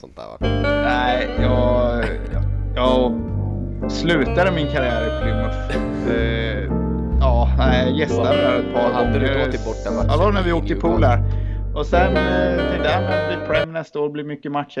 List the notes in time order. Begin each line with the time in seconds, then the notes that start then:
0.41 G1 A3 A#3 D4 G4 C5
0.64 D4
1.07 C4
1.28 C4
1.37 G1 A#3 D#4 A4 D5
2.33 G1
2.85 A#3 D#4 A4 D5
3.07 A1
3.19 F1
3.28 G1
3.81 A3 D4 G4 C5
4.13 A3 D4 G4 C5
4.25 C2 A#3
4.46 D4
4.78 F4
4.89 D#4
5.20 G1 C4
5.73 A3 D4 G4 C5
5.84 A#1
6.05 G3 C4 F4 A#4
6.17 C2
6.69 F3 A#3 D#4 A4
7.12 C2
7.65 F3 A#3 D#4 A4
7.76 F#1
8.08 G1 A#2 G3 A#3 C4 F4 A#4
8.28 D3 D4
8.73 C3 C4
8.94 C3 C4
9.05 G1
9.89 A#3 D#4 A4 D5
10.00 G1
10.85 F3 A#3 D#4 A4
10.96 G1
11.92 C2 C3 G#3 C4 C#4 F#4 B4
12.12 D#3 G3 C4 D#4 F4 A#4
12.57 D3 D4
12.77 D3 D4
12.88 G1 C3 C4
13.07 D#3 D#4
13.51 A#1 D3 D4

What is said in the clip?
sånt där va? Nej, jag, jag slutade min karriär i Plymouth. Eh, ja, jag gästade där ett par vad hade gånger. du då till bortamatchen Ja, var när vi åkte i pool där. Och sen eh, tänkte jag, ja, men det blir Prem nästa år, blir mycket matcher,